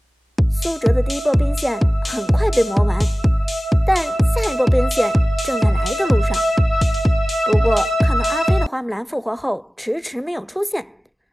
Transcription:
0.38 E5 E6, kick
0.62 open hi-hat
0.86 kick
1.10 open hi-hat
1.34 kick
1.58 open hi-hat
1.81 kick
2.05 open hi-hat
2.29 kick
2.53 open hi-hat
2.77 kick
3.00 kick, open hi-hat
3.24 kick
3.48 open hi-hat
3.72 kick
3.96 open hi-hat
4.19 kick
4.43 open hi-hat
4.67 kick
4.91 open hi-hat
5.15 kick
5.39 open hi-hat
5.62 kick
5.86 open hi-hat
6.10 kick
6.34 open hi-hat
6.58 kick
6.81 kick, open hi-hat
6.94 open hi-hat
7.05 kick
7.29 open hi-hat
7.53 kick
7.77 open hi-hat
8.00 kick
8.24 open hi-hat
8.48 kick

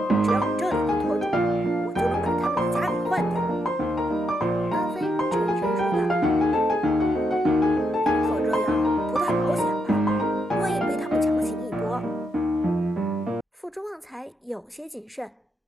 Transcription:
Already playing: C5 C6
0.10 G#1 G#2
0.28 D5 D6
0.42 G#3 C4 D#4 C5 C6
0.71 D#2 D#3 A#4 A#5
0.89 G#4 G#5
1.03 G#3 C4 D#4
1.21 G4 G5
1.33 A#1 A#2 F4 F5
1.64 F3 A#3 D4
1.95 F1 F2 G4 G5
2.14 G#4 G#5
2.26 F3 A#3 D4 A#4 A#5
2.43 D5 D6
2.57 A#1 A#2 C5 C6
2.75 D5 D6
2.88 F3 A#3 D4 C5 C6
3.05 A#4 A#5
3.17 F1 F2 G#4 G#5
3.36 A#4 A#5
3.49 F3 A#3 D4
3.66 C5 C6
3.79 D#2 D#3
3.97 A#4 A#5
4.10 G3 A#3 D#4
4.29 D5 D6
4.41 A#1 A#2 C5 C6
4.71 G3 A#3 D#4 A#4 A#5
5.01 D#3 G4
5.19 C5 C6
5.31 F3 G#4 A#4 A#5
5.48 G#4 G#5
5.62 G3 A#4
5.79 G4 G5
5.92 F3 G#4
6.10 F4 F5
6.22 D#2 D#3 F#4 F#5
6.41 G#4 G#5
6.52 A3 C4 D#4 A4 A5
6.70 G#4 G#5
6.83 D#2 D#3
7.00 F#4 F#5
7.15 A3 C4 D#4
7.31 F#4 F#5
7.45 D#2 D#3
7.62 G#4 G#5
7.76 A3 C4 D#4
7.94 A4 A5
8.06 D#2 D#3 G#4 G#5
8.23 A4 A5
8.37 A3 C4 D#4
8.53 C5 C6
8.68 D#2 D#3
8.85 A#4 A#5
8.97 G3 D#4
9.16 D5 D6
9.28 A#1 A#2 C5 C6
9.58 G3 D#4 A#4 A#5
9.89 G#1 G#2
10.07 C5 C6
10.20 G#3 C4 D#4 A#4 A#5
10.50 A#1 A#2 G#4 G#5
10.68 G4 G5
10.81 G#3 A#3 D4 F4 F5
11.11 D#2 D#3 D#4 D#5
11.42 G3 A#3 D#4
11.72 A#1 A#2
12.03 G3 A#3 D#4
12.34 D#2 D#3
12.64 F2 F3
12.96 G2 G3
13.26 A#2 A#3

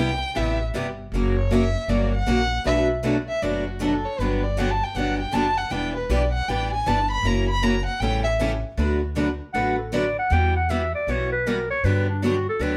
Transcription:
Already playing: C2 G5
0.35 A1 C3 G3 B3 E4 G4 E5
0.74 G1 C3 G3 B3 E4 G4
1.12 F#1 C#3 F#3 A#3 C#4 F#4 A#4
1.37 C#5
1.51 C#3 F#3 A#3 C#4 F#4 A#4 E5
1.88 G1 C#3 F#3 A#3 C#4 F#4 A#4 D5
2.15 F#5
2.26 A#1 C#3 F#3 A#3 C#4 F#4 A#4
2.64 B1 B2 F#3 A3 D4 F#4 B4 E5
3.03 B2 F#3 A3 D4 F#4 B4
3.28 E5
3.42 F#1 B2 F#3 A3 D4 F#4 B4 D5
3.67 F#4
3.79 B2 F#3 A3 D4 F#4 A4 B4
4.05 C#5
4.19 G1 D3 F#3 B3 D4 G4 B4
4.43 D5
4.57 D3 F#3 B3 D4 G4 F#5
4.71 A5
4.83 G5
4.94 G1 D3 F#3 B3 D4 G4 F#5
5.19 G5
5.32 F#1 D3 F#3 B3 D4 G4 A5
5.57 F#5
5.70 E1 E3 G3 B3 D4 E4 G4 B4 G5
5.96 B4
6.09 B1 E3 G3 B3 D4 E4 G4 B4 D5
6.33 F#5
6.48 A1 E3 G3 B3 D4 E4 G4 B4 G5
6.73 G#5
6.86 G1 E3 G3 B3 D4 E4 G4 B4 A5
7.11 B5
7.23 F#1 C#3 E3 F#3 A#3 C#4 E4 F#4 A#4 A#5
7.49 B5
7.62 C#3 E3 F#3 A#3 C#4 E4 F#4 A#4 A#5
7.86 F#5
8.00 A1 C#3 E3 G3 A3 C#4 E4 G4 A4 G5
8.24 E5
8.39 C#3 E3 G3 A3 C#4 E4 G4 A4
8.77 D2 D3 F#3 A3 B3 D4 F#4 B4
9.15 D3 F#3 A3 B3 D4 F#4 B4
9.53 A1 D3 F#3 A3 B3 D4 F#4 B4 F#5
9.78 A4
9.92 D3 F#3 A3 B3 D4 F#4 B4 D5
10.19 F#5
10.30 E2 E3 G3 B3 F#4 G5
10.56 F#5
10.69 E3 G3 B3 F#4 E5
10.95 D5
11.07 B1 E3 G3 B3 F#4 C#5
11.33 B4
11.47 E3 G3 B3 F#4 A#4
11.70 C#5
11.84 G2 D3 F#3 B3 D4 G4 B4
12.09 D4
12.24 D3 F#3 B3 D4 F#4 G4
12.49 A4
12.60 D2 D3 F#3 B3 D4 G4 B4

